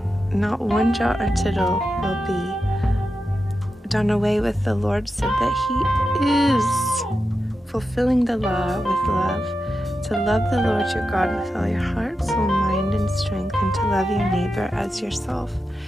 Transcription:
0.03 0.44 G1 medium
0.68 1.09 D2 medium
0.68 1.53 G4 loud
1.33 1.74 F2 medium
1.58 1.77 A#4 medium
1.81 1.99 F4 medium
1.97 2.38 D#2 medium
2.03 3.89 G4 medium
2.61 3.02 G1 medium
3.26 3.67 G1 medium
3.90 4.31 A#1 medium
4.54 4.95 G1 medium
5.19 5.59 C2 medium
5.19 5.83 C5 loud
5.83 6.23 G2 medium
5.83 6.05 C5 medium
6.06 6.26 C5 medium
6.28 6.48 A#4 medium
6.47 6.87 A#2 medium
6.47 7.11 C5 medium
7.10 7.51 A2 loud
7.75 8.16 C2 medium
8.38 8.79 C2 medium
8.44 8.83 D5 loud
8.85 9.25 C5 medium
9.03 9.44 D#2 medium
9.29 10.10 D5 medium
9.67 10.08 C2 medium
10.14 10.54 F5 medium
10.31 10.72 G1 medium
10.58 10.76 G5 medium
10.80 11.39 G5 loud
10.95 11.36 D2 medium
11.59 12.00 F2 medium
12.24 12.64 D#2 medium
12.28 12.47 A#4 medium
12.49 12.68 C5 medium
12.69 13.51 D5 medium
12.88 13.28 G1 medium
13.52 13.92 G1 medium
13.52 13.74 C5 medium
13.76 13.96 A#4 medium
13.99 14.18 G4 medium
14.16 14.56 A#1 medium
14.16 14.59 G4 loud

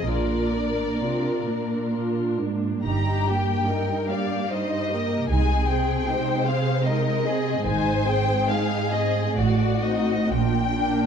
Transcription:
0.06 0.98 A#1 soft
0.06 0.90 A#2 soft
0.06 0.51 D4 soft
0.06 0.51 F4 soft
0.06 2.35 A#4 soft
0.06 1.94 D5 soft
0.54 1.02 A#3 soft
0.54 1.01 D4 soft
1.00 1.44 C3 soft
1.00 1.47 D4 soft
1.00 1.48 F4 soft
1.48 2.39 A#2 soft
1.48 1.94 A#3 soft
1.48 1.91 D4 soft
1.93 2.36 D4 soft
1.93 2.36 F4 soft
2.38 2.84 G#2 soft
2.38 2.84 A#3 soft
2.38 2.84 D4 soft
2.83 3.65 G1 soft
2.83 5.25 G2 soft
2.83 3.25 G3 soft
2.83 3.25 D#4 soft
2.83 3.65 G4 soft
2.83 3.24 A#5 medium
3.27 3.69 A#3 soft
3.27 3.69 G4 soft
3.27 4.09 G5 medium
3.68 4.09 G3 soft
3.68 4.09 D#4 soft
3.68 4.09 A#4 soft
4.09 4.49 A#3 soft
4.09 4.49 G4 soft
4.09 4.50 D5 soft
4.09 4.49 F5 soft
4.49 4.87 G3 soft
4.49 4.87 D#4 soft
4.49 4.90 C5 soft
4.49 5.29 D#5 medium
4.90 5.29 A#3 soft
4.90 5.29 G4 soft
4.90 5.29 A#4 soft
5.28 6.03 C2 soft
5.28 7.62 C3 soft
5.28 5.66 G#3 soft
5.28 5.66 D#4 soft
5.28 6.06 G#4 soft
5.28 5.67 G#5 medium
5.69 6.08 C4 soft
5.69 6.08 G#4 soft
5.69 6.47 G5 medium
6.08 6.46 G#3 soft
6.08 6.47 D#4 soft
6.08 6.86 C5 medium
6.46 6.85 C4 soft
6.46 6.85 G#4 soft
6.46 6.85 F5 medium
6.84 7.23 G#3 soft
6.84 7.22 D#4 soft
6.84 7.25 A#4 soft
6.84 7.66 D#5 medium
7.25 7.66 C4 soft
7.25 7.66 G#4 soft
7.65 8.46 G#1 medium
7.65 9.34 G#2 soft
7.65 8.05 G#3 soft
7.65 8.05 D#4 soft
7.65 8.48 C5 medium
7.65 8.07 G#5 medium
8.07 8.50 C4 soft
8.07 8.50 G#4 soft
8.07 8.50 G5 medium
8.49 8.93 G#3 soft
8.49 8.93 D#4 soft
8.49 9.37 G#4 medium
8.49 8.93 F5 medium
8.91 9.38 C4 soft
8.91 9.38 G#4 soft
8.91 9.37 D#5 medium
9.36 10.25 A1 soft
9.36 10.27 A2 soft
9.36 9.80 A3 soft
9.36 9.80 F#4 soft
9.36 10.30 F#4 soft
9.36 9.82 D5 soft
9.83 10.30 C4 soft
9.83 10.30 D#4 soft
9.83 10.30 D#5 soft
10.29 11.06 A#1 soft
10.29 11.06 A#2 soft
10.29 10.73 A#3 soft
10.29 11.06 D4 soft
10.29 10.73 F4 soft
10.29 11.06 G5 medium
10.77 11.06 D4 soft
10.77 11.06 A#4 soft

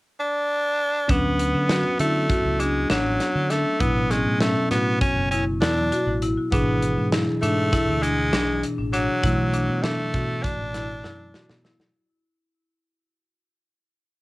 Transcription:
0.20 1.12 D4 loud
1.08 1.52 D2 medium
1.08 3.77 F#3 soft
1.08 2.00 B3 medium
1.08 3.77 B3 medium
1.08 3.76 C#4 medium
1.08 1.42 D4 medium
1.08 kick loud
1.08 closed hi-hat medium
1.39 closed hi-hat medium
1.54 1.83 D3 medium
1.69 1.86 F#4 medium
1.69 snare medium
1.69 closed hi-hat medium
1.99 2.28 D3 medium
1.99 2.62 A3 medium
1.99 2.16 E4 medium
1.99 closed hi-hat medium
2.29 2.46 F#4 medium
2.29 kick medium
2.29 closed hi-hat medium
2.45 2.88 C#2 medium
2.60 2.90 G#3 medium
2.60 2.76 D4 medium
2.60 closed hi-hat medium
2.90 3.19 A1 medium
2.90 3.52 F#3 medium
2.90 3.23 D4 medium
2.90 snare medium
2.90 closed hi-hat medium
3.20 snare soft
3.20 closed hi-hat medium
3.35 3.64 D3 medium
3.50 3.82 A3 medium
3.50 3.67 D4 medium
3.50 snare soft
3.50 closed hi-hat soft
3.79 4.23 A1 medium
3.79 6.47 B2 medium
3.79 6.48 F#3 medium
3.79 4.12 B3 medium
3.79 6.49 B3 medium
3.79 3.97 E4 medium
3.79 kick loud
3.79 closed hi-hat medium
4.10 4.40 G#3 medium
4.10 4.27 C#4 medium
4.10 snare soft
4.10 closed hi-hat medium
4.26 4.55 A2 medium
4.41 4.69 A3 medium
4.41 4.57 C#4 medium
4.41 snare medium
4.41 closed hi-hat medium
4.71 5.00 A2 medium
4.71 4.99 B3 medium
4.71 5.04 F#4 medium
4.71 snare soft
4.71 closed hi-hat medium
5.01 5.29 C#4 medium
5.01 kick medium
5.01 closed hi-hat medium
5.16 5.59 F#1 medium
5.31 5.45 C#4 medium
5.31 5.48 E4 medium
5.31 closed hi-hat soft
5.61 5.90 E2 medium
5.61 6.21 D4 medium
5.61 5.78 E4 medium
5.61 snare medium
5.61 closed hi-hat medium
5.92 6.08 F#4 medium
5.92 closed hi-hat medium
6.07 6.35 A1 medium
6.22 6.39 E4 medium
6.22 closed hi-hat medium
6.51 6.95 G#1 medium
6.51 9.19 B2 medium
6.51 9.20 E3 medium
6.51 7.08 B3 medium
6.51 6.85 D4 medium
6.51 9.20 G#4 medium
6.51 kick loud
6.51 closed hi-hat medium
6.82 closed hi-hat medium
6.97 7.26 G#2 medium
7.12 7.29 E4 medium
7.12 snare loud
7.12 closed hi-hat medium
7.42 7.71 G#2 medium
7.42 8.04 A3 medium
7.42 7.59 D4 medium
7.42 closed hi-hat medium
7.73 7.89 E4 medium
7.73 kick medium
7.73 snare soft
7.73 closed hi-hat medium
7.88 8.31 D2 medium
8.02 8.63 G#3 medium
8.02 8.19 D4 medium
8.02 closed hi-hat medium
8.33 8.62 B1 medium
8.33 8.66 D4 medium
8.33 snare medium
8.33 closed hi-hat medium
8.63 closed hi-hat medium
8.78 9.07 A1 medium
8.93 9.84 F#3 medium
8.93 9.10 D4 medium
8.93 closed hi-hat soft
9.23 9.67 B1 medium
9.23 11.91 B2 medium
9.23 11.91 E3 medium
9.23 11.92 A3 medium
9.23 9.40 E4 medium
9.23 kick loud
9.23 closed hi-hat medium
9.54 9.70 D4 medium
9.54 closed hi-hat medium
9.69 9.98 B2 medium
9.83 10.44 A3 medium
9.83 10.00 D4 medium
9.83 snare medium
9.83 closed hi-hat medium
10.14 10.43 B2 medium
10.14 10.47 F#4 medium
10.14 kick medium
10.14 closed hi-hat medium
10.43 11.64 D4 medium
10.43 kick loud
10.43 snare soft
10.43 closed hi-hat medium
10.60 11.02 A1 medium
10.74 10.91 E4 medium
10.74 snare soft
10.74 closed hi-hat medium
11.04 11.33 F#2 medium
11.04 11.21 E4 medium
11.04 snare soft
11.34 11.51 F#4 medium
11.34 snare medium
11.50 11.78 B2 medium
11.50 snare medium
11.64 11.81 E4 medium
11.64 snare medium
11.80 snare medium

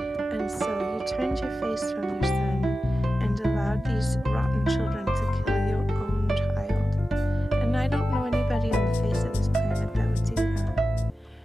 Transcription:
0.00 0.17 D4 medium
0.00 0.38 F#4 soft
0.00 0.59 A4 medium
0.00 0.60 D5 soft
0.19 1.41 D4 soft
0.39 0.79 F#4 soft
0.60 2.22 A4 medium
0.60 0.99 D5 medium
0.80 1.20 F#4 medium
1.00 1.61 D5 medium
1.21 2.01 F#4 soft
1.42 1.81 D4 medium
1.62 2.31 D5 soft
1.82 2.31 D4 soft
2.03 2.31 F#4 soft
2.20 2.72 C2 medium
2.20 5.43 E4 medium
2.20 5.47 G4 medium
2.20 5.44 C5 medium
2.20 5.45 G5 medium
2.63 3.43 E4 medium
2.83 3.33 B1 medium
3.04 4.24 C5 medium
3.44 3.78 C2 medium
3.44 4.65 E4 medium
3.85 4.18 B1 medium
3.85 5.47 C4 medium
4.25 4.92 C2 medium
4.25 5.06 C5 medium
4.66 5.56 E4 medium
4.66 4.86 G6 medium
4.87 5.06 E6 medium
5.07 5.40 F#1 medium
5.07 5.56 C5 medium
5.07 5.27 D6 medium
5.28 5.67 C6 medium
5.46 5.98 G1 medium
5.46 8.68 D4 medium
5.46 7.10 G4 medium
5.46 8.69 A4 medium
5.50 7.89 G5 medium
5.89 6.69 A4 medium
6.08 6.59 F#1 medium
6.29 7.50 D5 medium
6.69 7.03 G1 medium
6.69 7.92 A4 medium
7.10 7.44 F#1 medium
7.10 8.82 D4 medium
7.51 8.18 G1 medium
7.51 8.31 D5 medium
7.92 9.14 A4 medium
7.92 8.11 G5 medium
8.12 8.51 B5 medium
8.32 8.66 G1 medium
8.32 8.81 D5 medium
8.53 8.92 A5 medium
8.71 9.23 A1 medium
8.71 11.10 B3 medium
8.71 11.10 A4 medium
8.71 10.37 B4 medium
8.71 11.10 E5 medium
8.71 shaker medium
8.94 shaker soft
9.14 9.95 A4 medium
9.14 shaker soft
9.34 9.84 G1 medium
9.34 shaker medium
9.55 10.77 E5 medium
9.55 shaker medium
9.75 shaker soft
9.94 10.28 A1 medium
9.94 11.10 A4 medium
10.16 shaker soft
10.36 10.69 G1 medium
10.36 11.10 E4 medium
10.36 shaker medium
10.57 shaker soft
10.76 11.10 A1 medium
10.76 11.10 E5 medium
10.97 shaker soft

